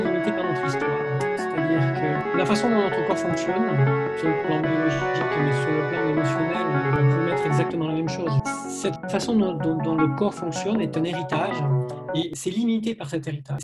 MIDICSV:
0, 0, Header, 1, 5, 480
1, 0, Start_track
1, 0, Key_signature, 3, "minor"
1, 0, Tempo, 382166
1, 63, Time_signature, 4, 2, 24, 8
1, 15357, End_track
2, 0, Start_track
2, 0, Title_t, "Accordion"
2, 0, Program_c, 0, 21
2, 0, Note_on_c, 0, 66, 81
2, 0, Note_on_c, 0, 78, 90
2, 64, Note_on_c, 0, 73, 74
2, 1983, Note_on_c, 0, 76, 77
2, 5773, Note_off_c, 0, 66, 0
2, 5773, Note_off_c, 0, 73, 0
2, 5773, Note_off_c, 0, 78, 0
2, 5785, Note_off_c, 0, 76, 0
2, 5823, Note_on_c, 0, 66, 81
2, 5823, Note_on_c, 0, 71, 73
2, 5823, Note_on_c, 0, 74, 75
2, 5823, Note_on_c, 0, 78, 91
2, 7724, Note_off_c, 0, 66, 0
2, 7724, Note_off_c, 0, 71, 0
2, 7724, Note_off_c, 0, 74, 0
2, 7743, Note_on_c, 0, 66, 81
2, 7743, Note_on_c, 0, 69, 74
2, 7743, Note_on_c, 0, 73, 74
2, 9625, Note_off_c, 0, 78, 0
2, 9644, Note_off_c, 0, 66, 0
2, 9644, Note_off_c, 0, 69, 0
2, 9644, Note_off_c, 0, 73, 0
2, 15357, End_track
3, 0, Start_track
3, 0, Title_t, "Clean electric guitar"
3, 0, Program_c, 1, 27
3, 67, Note_on_c, 1, 64, 109
3, 516, Note_off_c, 1, 64, 0
3, 551, Note_on_c, 1, 66, 85
3, 893, Note_off_c, 1, 66, 0
3, 921, Note_on_c, 1, 68, 74
3, 1016, Note_off_c, 1, 68, 0
3, 1021, Note_on_c, 1, 69, 91
3, 1473, Note_off_c, 1, 69, 0
3, 1511, Note_on_c, 1, 68, 82
3, 1728, Note_off_c, 1, 68, 0
3, 1746, Note_on_c, 1, 66, 74
3, 1966, Note_off_c, 1, 66, 0
3, 1981, Note_on_c, 1, 64, 108
3, 2433, Note_off_c, 1, 64, 0
3, 2470, Note_on_c, 1, 66, 95
3, 2812, Note_off_c, 1, 66, 0
3, 2827, Note_on_c, 1, 68, 70
3, 3611, Note_off_c, 1, 68, 0
3, 3665, Note_on_c, 1, 69, 79
3, 3885, Note_off_c, 1, 69, 0
3, 3898, Note_on_c, 1, 64, 106
3, 4352, Note_off_c, 1, 64, 0
3, 4380, Note_on_c, 1, 66, 85
3, 4727, Note_off_c, 1, 66, 0
3, 4753, Note_on_c, 1, 68, 76
3, 4851, Note_off_c, 1, 68, 0
3, 4856, Note_on_c, 1, 69, 91
3, 5310, Note_off_c, 1, 69, 0
3, 5347, Note_on_c, 1, 68, 87
3, 5566, Note_off_c, 1, 68, 0
3, 5579, Note_on_c, 1, 66, 85
3, 5802, Note_off_c, 1, 66, 0
3, 5821, Note_on_c, 1, 64, 110
3, 6273, Note_off_c, 1, 64, 0
3, 6299, Note_on_c, 1, 66, 90
3, 6646, Note_off_c, 1, 66, 0
3, 6669, Note_on_c, 1, 68, 74
3, 7453, Note_off_c, 1, 68, 0
3, 7496, Note_on_c, 1, 69, 81
3, 7720, Note_off_c, 1, 69, 0
3, 7748, Note_on_c, 1, 64, 108
3, 8197, Note_off_c, 1, 64, 0
3, 8232, Note_on_c, 1, 66, 85
3, 8573, Note_off_c, 1, 66, 0
3, 8601, Note_on_c, 1, 68, 71
3, 8698, Note_off_c, 1, 68, 0
3, 8703, Note_on_c, 1, 69, 92
3, 9154, Note_off_c, 1, 69, 0
3, 9191, Note_on_c, 1, 68, 83
3, 9408, Note_off_c, 1, 68, 0
3, 9427, Note_on_c, 1, 66, 75
3, 9646, Note_off_c, 1, 66, 0
3, 15357, End_track
4, 0, Start_track
4, 0, Title_t, "Synth pluck"
4, 0, Program_c, 2, 84
4, 61, Note_on_c, 2, 50, 103
4, 303, Note_on_c, 2, 54, 85
4, 543, Note_on_c, 2, 57, 95
4, 792, Note_on_c, 2, 61, 88
4, 1026, Note_on_c, 2, 62, 102
4, 1246, Note_off_c, 2, 50, 0
4, 1261, Note_on_c, 2, 50, 82
4, 1487, Note_off_c, 2, 54, 0
4, 1502, Note_on_c, 2, 54, 90
4, 1723, Note_off_c, 2, 57, 0
4, 1738, Note_on_c, 2, 57, 82
4, 1979, Note_on_c, 2, 42, 95
4, 1981, Note_off_c, 2, 57, 0
4, 1982, Note_off_c, 2, 50, 0
4, 1983, Note_off_c, 2, 54, 0
4, 1984, Note_off_c, 2, 62, 0
4, 1988, Note_off_c, 2, 61, 0
4, 2217, Note_on_c, 2, 52, 88
4, 2456, Note_on_c, 2, 54, 86
4, 2704, Note_on_c, 2, 57, 85
4, 2940, Note_on_c, 2, 61, 106
4, 3162, Note_off_c, 2, 42, 0
4, 3178, Note_on_c, 2, 42, 82
4, 3403, Note_off_c, 2, 52, 0
4, 3418, Note_on_c, 2, 52, 85
4, 3649, Note_off_c, 2, 54, 0
4, 3664, Note_on_c, 2, 54, 84
4, 3889, Note_off_c, 2, 42, 0
4, 3904, Note_off_c, 2, 57, 0
4, 3904, Note_on_c, 2, 42, 94
4, 4131, Note_off_c, 2, 52, 0
4, 4141, Note_off_c, 2, 61, 0
4, 4146, Note_on_c, 2, 52, 83
4, 4366, Note_off_c, 2, 54, 0
4, 4381, Note_on_c, 2, 54, 95
4, 4624, Note_on_c, 2, 57, 83
4, 4860, Note_on_c, 2, 61, 106
4, 5090, Note_off_c, 2, 42, 0
4, 5106, Note_on_c, 2, 42, 84
4, 5332, Note_off_c, 2, 52, 0
4, 5347, Note_on_c, 2, 52, 89
4, 5565, Note_off_c, 2, 54, 0
4, 5580, Note_on_c, 2, 54, 89
4, 5822, Note_off_c, 2, 54, 0
4, 5822, Note_off_c, 2, 61, 0
4, 5824, Note_off_c, 2, 42, 0
4, 5824, Note_off_c, 2, 57, 0
4, 5825, Note_off_c, 2, 52, 0
4, 5827, Note_on_c, 2, 47, 96
4, 6062, Note_on_c, 2, 50, 81
4, 6301, Note_on_c, 2, 54, 95
4, 6540, Note_on_c, 2, 57, 82
4, 6775, Note_on_c, 2, 59, 105
4, 7004, Note_off_c, 2, 47, 0
4, 7019, Note_on_c, 2, 47, 83
4, 7256, Note_off_c, 2, 50, 0
4, 7271, Note_on_c, 2, 50, 86
4, 7485, Note_off_c, 2, 54, 0
4, 7500, Note_on_c, 2, 54, 77
4, 7724, Note_off_c, 2, 50, 0
4, 7739, Note_off_c, 2, 59, 0
4, 7739, Note_on_c, 2, 50, 104
4, 7741, Note_off_c, 2, 47, 0
4, 7742, Note_off_c, 2, 54, 0
4, 7742, Note_off_c, 2, 57, 0
4, 7981, Note_on_c, 2, 54, 89
4, 8221, Note_on_c, 2, 57, 94
4, 8471, Note_on_c, 2, 61, 85
4, 8703, Note_on_c, 2, 62, 105
4, 8925, Note_off_c, 2, 50, 0
4, 8940, Note_on_c, 2, 50, 83
4, 9166, Note_off_c, 2, 54, 0
4, 9181, Note_on_c, 2, 54, 92
4, 9402, Note_off_c, 2, 57, 0
4, 9417, Note_on_c, 2, 57, 81
4, 9658, Note_on_c, 2, 42, 92
4, 9660, Note_off_c, 2, 57, 0
4, 9662, Note_off_c, 2, 50, 0
4, 9662, Note_off_c, 2, 54, 0
4, 9663, Note_off_c, 2, 62, 0
4, 9667, Note_off_c, 2, 61, 0
4, 9897, Note_on_c, 2, 52, 81
4, 10137, Note_on_c, 2, 54, 88
4, 10385, Note_on_c, 2, 57, 85
4, 10621, Note_on_c, 2, 61, 104
4, 10844, Note_off_c, 2, 42, 0
4, 10859, Note_on_c, 2, 42, 82
4, 11084, Note_off_c, 2, 52, 0
4, 11099, Note_on_c, 2, 52, 87
4, 11331, Note_off_c, 2, 54, 0
4, 11346, Note_on_c, 2, 54, 80
4, 11570, Note_off_c, 2, 42, 0
4, 11584, Note_off_c, 2, 57, 0
4, 11585, Note_on_c, 2, 42, 93
4, 11812, Note_off_c, 2, 52, 0
4, 11822, Note_off_c, 2, 61, 0
4, 11827, Note_on_c, 2, 52, 82
4, 12046, Note_off_c, 2, 54, 0
4, 12061, Note_on_c, 2, 54, 93
4, 12304, Note_on_c, 2, 57, 83
4, 12540, Note_on_c, 2, 61, 104
4, 12770, Note_off_c, 2, 42, 0
4, 12785, Note_on_c, 2, 42, 80
4, 13012, Note_off_c, 2, 52, 0
4, 13027, Note_on_c, 2, 52, 89
4, 13244, Note_off_c, 2, 54, 0
4, 13259, Note_on_c, 2, 54, 85
4, 13501, Note_off_c, 2, 54, 0
4, 13501, Note_off_c, 2, 61, 0
4, 13504, Note_off_c, 2, 42, 0
4, 13504, Note_off_c, 2, 57, 0
4, 13505, Note_off_c, 2, 52, 0
4, 13506, Note_on_c, 2, 47, 93
4, 13742, Note_on_c, 2, 50, 77
4, 13980, Note_on_c, 2, 54, 94
4, 14220, Note_on_c, 2, 57, 79
4, 14457, Note_on_c, 2, 59, 102
4, 14684, Note_off_c, 2, 47, 0
4, 14699, Note_on_c, 2, 47, 82
4, 14937, Note_off_c, 2, 50, 0
4, 14952, Note_on_c, 2, 50, 86
4, 15164, Note_off_c, 2, 54, 0
4, 15179, Note_on_c, 2, 54, 78
4, 15357, Note_off_c, 2, 47, 0
4, 15357, Note_off_c, 2, 50, 0
4, 15357, Note_off_c, 2, 54, 0
4, 15357, Note_off_c, 2, 57, 0
4, 15357, Note_off_c, 2, 59, 0
4, 15357, End_track
5, 0, Start_track
5, 0, Title_t, "808-style bass"
5, 0, Program_c, 3, 38
5, 63, Note_on_c, 3, 26, 110
5, 1023, Note_on_c, 3, 38, 101
5, 1042, Note_off_c, 3, 26, 0
5, 1251, Note_off_c, 3, 38, 0
5, 1263, Note_on_c, 3, 26, 107
5, 1954, Note_off_c, 3, 26, 0
5, 1983, Note_on_c, 3, 30, 110
5, 2463, Note_on_c, 3, 42, 100
5, 2482, Note_off_c, 3, 30, 0
5, 2691, Note_off_c, 3, 42, 0
5, 2703, Note_on_c, 3, 30, 104
5, 3855, Note_off_c, 3, 30, 0
5, 3903, Note_on_c, 3, 30, 117
5, 4594, Note_off_c, 3, 30, 0
5, 5103, Note_on_c, 3, 30, 105
5, 5470, Note_on_c, 3, 28, 98
5, 5489, Note_off_c, 3, 30, 0
5, 5647, Note_on_c, 3, 30, 99
5, 5665, Note_off_c, 3, 28, 0
5, 5814, Note_off_c, 3, 30, 0
5, 5823, Note_on_c, 3, 35, 111
5, 6063, Note_on_c, 3, 33, 104
5, 6082, Note_off_c, 3, 35, 0
5, 6190, Note_on_c, 3, 35, 102
5, 6209, Note_off_c, 3, 33, 0
5, 6297, Note_off_c, 3, 35, 0
5, 6543, Note_on_c, 3, 47, 106
5, 7503, Note_on_c, 3, 33, 102
5, 7522, Note_off_c, 3, 47, 0
5, 7630, Note_on_c, 3, 47, 102
5, 7649, Note_off_c, 3, 33, 0
5, 7738, Note_off_c, 3, 47, 0
5, 7743, Note_on_c, 3, 26, 113
5, 8703, Note_on_c, 3, 38, 101
5, 8722, Note_off_c, 3, 26, 0
5, 8931, Note_off_c, 3, 38, 0
5, 8944, Note_on_c, 3, 26, 103
5, 9635, Note_off_c, 3, 26, 0
5, 9663, Note_on_c, 3, 30, 108
5, 10143, Note_on_c, 3, 42, 94
5, 10162, Note_off_c, 3, 30, 0
5, 10371, Note_off_c, 3, 42, 0
5, 10383, Note_on_c, 3, 30, 104
5, 11535, Note_off_c, 3, 30, 0
5, 11583, Note_on_c, 3, 30, 115
5, 12274, Note_off_c, 3, 30, 0
5, 12783, Note_on_c, 3, 30, 106
5, 13151, Note_on_c, 3, 28, 98
5, 13169, Note_off_c, 3, 30, 0
5, 13327, Note_on_c, 3, 30, 101
5, 13346, Note_off_c, 3, 28, 0
5, 13494, Note_off_c, 3, 30, 0
5, 13503, Note_on_c, 3, 35, 112
5, 13743, Note_on_c, 3, 33, 105
5, 13762, Note_off_c, 3, 35, 0
5, 13870, Note_on_c, 3, 35, 100
5, 13889, Note_off_c, 3, 33, 0
5, 13977, Note_off_c, 3, 35, 0
5, 14223, Note_on_c, 3, 47, 100
5, 15183, Note_on_c, 3, 33, 99
5, 15202, Note_off_c, 3, 47, 0
5, 15309, Note_on_c, 3, 47, 97
5, 15328, Note_off_c, 3, 33, 0
5, 15357, Note_off_c, 3, 47, 0
5, 15357, End_track
0, 0, End_of_file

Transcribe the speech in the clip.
limitée par notre histoire. C'est-à-dire que la façon dont notre corps fonctionne, sur le plan biologique, mais sur le plan émotionnel, on peut mettre exactement la même chose. Cette façon dont le corps fonctionne est un héritage et c'est limité par cet héritage.